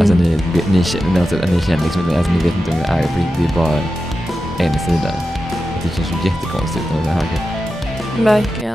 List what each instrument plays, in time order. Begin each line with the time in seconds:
0.08 fingered electric bass E1, distorted electric guitar E2
0.24 ride
0.38 fingered electric bass E1, distorted electric guitar E2, kick
0.55 snare, ride
0.85 lead electric guitar A4, ride
1.01 fingered electric bass G1, distorted electric guitar G2, lead electric guitar B4, kick
1.15 lead electric guitar D5, ride
1.32 fingered electric bass E1, distorted electric guitar E2
1.47 fingered electric bass E1, distorted electric guitar E2, lead electric guitar B4, ride
1.61 fingered electric bass E1, distorted electric guitar E2, kick
1.78 lead electric guitar G4, snare, ride
1.94 fingered electric bass E1, distorted electric guitar E2
2.10 ride
2.25 fingered electric bass A1, distorted electric guitar A2, kick
2.40 kick, ride
2.71 lead electric guitar G5, muted overdriven electric guitar stroke, muted distorted electric guitar stroke, muted fingered electric bass stroke, ride
2.87 fingered electric bass C2, distorted electric guitar C3, kick
3.02 snare, ride
3.34 lead electric guitar A5, ride
3.49 fingered electric bass E1, distorted electric guitar E2, kick
3.65 ride
3.96 ride
4.11 fingered electric bass A#1, distorted electric guitar A#2, kick
4.26 fingered electric bass E1, distorted electric guitar E2, lead electric guitar B5, snare, ride
4.42 fingered electric bass E1, distorted electric guitar E2
4.58 fingered electric bass E1, distorted electric guitar E2, lead electric guitar G5, ride
4.72 fingered electric bass E1, distorted electric guitar E2, kick
4.89 fingered electric bass E1, distorted electric guitar E2, kick, crash
5.04 fingered electric bass E1, distorted electric guitar E2
5.20 ride
5.35 fingered electric bass E1, distorted electric guitar E2, kick
5.50 snare, ride
5.81 ride
5.97 fingered electric bass G1, distorted electric guitar G2, kick
6.12 lead electric guitar B5, ride
6.28 fingered electric bass E1, distorted electric guitar E2
6.43 fingered electric bass E1, distorted electric guitar E2, lead electric guitar D6, ride
6.59 fingered electric bass E1, distorted electric guitar E2, lead electric guitar B5, kick
6.74 lead electric guitar A#5, snare, ride
6.90 fingered electric bass E1, distorted electric guitar E2, lead electric guitar A5
7.04 lead electric guitar G5, ride
7.20 fingered electric bass A1, distorted electric guitar A2, lead electric guitar A5, kick
7.36 lead electric guitar G5, kick, ride
7.54 lead electric guitar E5
7.67 muted distorted electric guitar stroke, muted fingered electric bass stroke, muted overdriven electric guitar stroke, ride
7.71 lead electric guitar D5
7.82 fingered electric bass C2, distorted electric guitar C3, kick
7.86 lead electric guitar E5
7.97 lead electric guitar D5, snare, ride
8.17 lead electric guitar B4
8.29 lead electric guitar A#4, ride
8.45 fingered electric bass E1, distorted electric guitar E2, lead electric guitar A4, kick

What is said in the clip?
Alltså ni, vet- ni, känner, ni känner liksom inte, alltså ni vet inte vem jag är på riktigt, det är bara en sida. Att det känns ju jättekonstigt. när man säger, "Ah, okej." Verkligen.